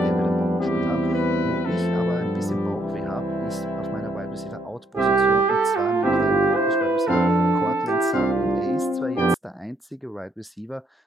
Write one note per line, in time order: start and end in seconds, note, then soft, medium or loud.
0.00 0.56 F2 medium
0.00 1.65 G3 medium
0.00 0.61 B3 medium
0.00 0.56 D4 medium
0.60 1.66 E2 medium
0.60 1.67 C4 medium
0.60 1.67 E4 medium
0.60 1.09 G4 medium
1.13 1.67 B4 loud
1.65 2.19 F2 medium
1.65 2.76 F3 medium
1.65 2.19 A3 medium
1.65 2.20 C4 medium
1.65 2.46 A4 medium
2.19 2.76 G2 medium
2.19 4.64 G3 medium
2.19 2.74 B3 soft
2.47 2.74 G4 medium
2.74 4.68 C2 medium
2.74 4.68 E3 medium
2.74 4.65 C4 medium
2.74 4.65 E4 medium
4.96 5.41 C2 medium
4.96 5.15 C4 medium
4.96 5.51 G4 loud
4.96 5.15 E5 medium
5.50 5.77 A4 loud
5.76 6.05 F4 loud
6.03 6.47 G1 medium
6.03 6.22 C4 medium
6.03 6.32 E4 medium
6.03 6.57 G4 loud
6.03 6.22 E5 medium
6.30 6.58 F4 medium
6.55 7.08 E4 medium
6.55 6.83 C5 loud
6.81 7.09 B4 medium
7.07 7.52 F2 medium
7.07 7.27 C4 medium
7.07 7.60 D4 medium
7.07 7.87 A4 loud
7.07 7.26 F5 medium
7.61 7.73 C4 medium
7.87 8.15 E4 medium
7.87 8.13 G4 loud
8.13 8.57 C2 medium
8.13 8.32 C4 medium
8.13 8.65 D4 medium
8.13 8.90 F4 medium
8.13 8.31 F5 medium
8.65 9.16 C4 medium
9.17 9.34 F2 medium
9.17 9.34 B3 medium
9.17 9.34 D4 medium
9.17 9.34 G4 loud
9.17 9.34 G5 medium